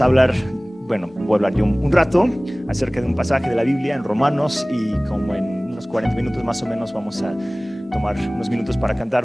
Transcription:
Already playing: upright piano A4
0.03 double bass F#1, tine electric piano F#3 A3 C#4 E4
0.07 tine electric piano G#5
1.16 tine electric piano F#3 A3 C#4 E4
1.21 tine electric piano G#4
1.54 double bass B1, tine electric piano F#3 B3 C#4 D#4
1.59 tine electric piano A4
1.93 double bass A1
2.14 tine electric piano F#3 B3 C#4 D4
2.18 tine electric piano G#4
2.24 tine electric piano D#4
2.68 double bass G#1
3.03 double bass E2, tine electric piano F#3 B3 C#4 E4
3.08 tine electric piano G#4
3.44 upright piano F#5
4.15 tine electric piano F#3 B3 C#4 E4
4.19 tine electric piano G#4, upright piano E5
4.56 upright piano D#5
4.93 double bass C#2
5.12 tine electric piano F#3 B3 C#4 E4
5.17 tine electric piano G#4
5.30 upright piano E5
6.02 double bass A1, tine electric piano G3 B3 C#4 E4, upright piano F#5
6.07 tine electric piano A4
6.65 upright piano E5
7.15 tine electric piano G3 B3 C#4 E4
7.19 tine electric piano G4
7.91 double bass C#2, tine electric piano F#5, upright piano F#5
8.15 tine electric piano G3 B3 C#4 E4 G5
8.19 tine electric piano G4
8.30 tine electric piano G5
8.54 tine electric piano E5
8.68 double bass B1, tine electric piano E5

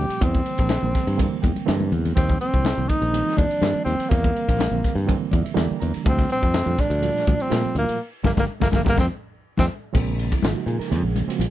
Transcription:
Already playing: reed electric piano A#2 F3 G3 A3 C4, tenor saxophone G4
0.09 muted fingered electric bass stroke, ride
0.21 fingered electric bass E2, reed electric piano D3 E3 G3 A#3 C4, tenor saxophone C4, kick, ride, muted conga
0.35 kick
0.46 hi-hat pedal, ride, muted conga
0.58 fingered electric bass A#1, kick, ride
0.69 snare, ride, high conga
0.81 fingered electric bass A#1, reed electric piano D3 E3 G3 A#3 C4
0.95 kick, snare, hi-hat pedal, ride
1.07 fingered electric bass G2, ride
1.17 reed electric piano D3 E3 G3 A#3 C4, kick, ride
1.42 fingered electric bass E2, reed electric piano G5, kick, hi-hat pedal, ride, high conga
1.56 muted fingered electric bass stroke, ride, high conga
1.66 fingered electric bass G2, reed electric piano D3 E3 G3 A#3 C4 E5, snare, ride, high conga
1.80 high conga
1.92 fingered electric bass E2, hi-hat pedal, ride, low conga
2.05 ride, low conga
2.15 fingered electric bass D#2, reed electric piano D#3 F3 G3 A#3 C4, tenor saxophone C4, kick, ride
2.29 kick
2.41 tenor saxophone C4, hi-hat pedal, ride, muted conga
2.54 fingered electric bass C2, kick
2.65 snare, ride, high conga
2.77 fingered electric bass C2, reed electric piano D#3 F3 G3 A#3 C4
2.89 tenor saxophone D#4, kick, hi-hat pedal, ride
3.02 fingered electric bass A#1, ride
3.13 reed electric piano D#3 F3 G3 A#3 C4, ride, muted conga
3.28 snare
3.37 fingered electric bass D#2, tenor saxophone D4, kick, hi-hat pedal, ride, high conga
3.50 muted fingered electric bass stroke, ride
3.61 fingered electric bass G2, reed electric piano D#3 F3 G3 A#3 C4, snare, ride, high conga
3.74 muted fingered electric bass stroke
3.85 fingered electric bass D#2, tenor saxophone C4, hi-hat pedal, ride, muted conga
3.99 muted fingered electric bass stroke, ride
4.09 fingered electric bass E2, reed electric piano D3 E3 G3 A#3 C4, tenor saxophone A#3, kick, ride, muted conga
4.24 kick
4.35 hi-hat pedal, ride, muted conga
4.48 fingered electric bass A#1, kick, ride
4.59 snare, ride, high conga
4.71 fingered electric bass A#1, reed electric piano D3 E3 G3 A#3 C4
4.84 kick, snare, hi-hat pedal, ride
4.95 fingered electric bass G2, ride
5.07 reed electric piano D3 E3 G3 A#3 C4, kick, ride, muted conga
5.31 fingered electric bass E2, reed electric piano D5, kick, hi-hat pedal, ride, high conga
5.44 reed electric piano E5, muted fingered electric bass stroke, ride
5.54 fingered electric bass E2, reed electric piano D3 E3 G3 A#3 D4 G5, snare, ride, high conga
5.71 muted fingered electric bass stroke
5.80 fingered electric bass E2, reed electric piano A#5, hi-hat pedal, ride
5.94 muted fingered electric bass stroke, ride
6.04 fingered electric bass D2, reed electric piano A#2 F3 G3 A3 D4, kick, ride, muted conga
6.08 tenor saxophone C4
6.19 kick, snare
6.29 tenor saxophone C4, hi-hat pedal, ride, muted conga
6.42 fingered electric bass F2, kick
6.54 snare, ride, high conga
6.65 fingered electric bass F2, reed electric piano A#2 F3 G3 A3 D4
6.78 tenor saxophone D4, kick, snare, hi-hat pedal, ride
6.90 fingered electric bass D2, ride
7.02 reed electric piano A#2 F3 G3 A3 F4, ride
7.16 snare
7.27 fingered electric bass D2, kick, hi-hat pedal, ride, high conga
7.39 tenor saxophone C4, muted fingered electric bass stroke, ride
7.50 reed electric piano A#2 F3 G3 A3 F4, fingered electric bass A#2, snare, ride, high conga
7.65 muted fingered electric bass stroke
7.75 fingered electric bass D2, tenor saxophone A#3, hi-hat pedal, ride
7.89 muted fingered electric bass stroke, ride
8.23 fingered electric bass G1, reed electric piano F3 G3 A#3, tenor saxophone A#3, kick, snare, high conga
8.36 fingered electric bass G1, reed electric piano F3 G3 A#3, tenor saxophone A#3, kick, snare, high conga
8.60 fingered electric bass G1, reed electric piano F3 G3 A#3, tenor saxophone A#3, kick, snare, high conga
8.72 fingered electric bass G1, reed electric piano F3 G3 A#3, tenor saxophone A#3, kick, snare, high conga
8.85 fingered electric bass G1, reed electric piano F3 G3 A#3, kick, snare, high conga
8.89 tenor saxophone A#3
8.96 fingered electric bass F2, reed electric piano D#3 F3 A3, kick, snare, high conga
9.00 tenor saxophone C4
9.58 fingered electric bass F2, reed electric piano D#3 F3 A3, tenor saxophone C4, kick, snare, high conga
9.93 fingered electric bass A#1, reed electric piano C#3 F3 G#3 A#3 C4, kick, crash, muted conga
10.18 hi-hat pedal, ride, muted conga
10.32 reed electric piano E4, kick, ride
10.42 fingered electric bass G#1, reed electric piano C#3 F3 G#3 A#3 D#4 F4, snare, hi-hat pedal, ride, high conga
10.56 reed electric piano F#4
10.66 fingered electric bass A#2, reed electric piano G#4, hi-hat pedal, ride
10.79 reed electric piano A#4, muted fingered electric bass stroke, snare, ride
10.90 fingered electric bass F2, reed electric piano C#3 F3 G#3 A#3 C#4 G#4, hi-hat pedal, ride
11.03 fingered electric bass A#1
11.16 hi-hat pedal, ride, high conga
11.28 reed electric piano C#3 F3 G#3 A#3 C4 F#4, muted fingered electric bass stroke, ride
11.39 fingered electric bass A#1, reed electric piano F4, hi-hat pedal, ride, high conga

